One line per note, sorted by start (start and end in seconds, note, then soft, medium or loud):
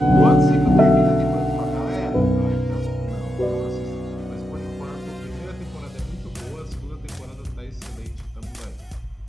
0.00 0.08 B1 soft
0.00 0.11 D3 soft
0.00 0.14 C#4 soft
0.00 0.16 F#4 soft
0.00 0.19 A4 soft
0.00 0.24 B4 medium
0.00 0.80 F#5 medium
0.08 0.64 B1 soft
0.08 0.67 D3 soft
0.14 0.70 C#4 soft
0.14 0.73 F#4 soft
0.19 0.76 A4 soft
0.66 2.04 B1 soft
0.66 2.05 D3 soft
0.72 2.07 C#4 soft
0.72 2.08 F#4 soft
0.78 2.10 A4 soft
0.78 2.14 E5 medium
2.14 5.76 B1 soft
2.14 5.76 F#2 soft
2.14 3.38 B4 soft
3.38 6.99 F#4 soft
3.38 7.00 B4 soft
3.38 7.03 D5 soft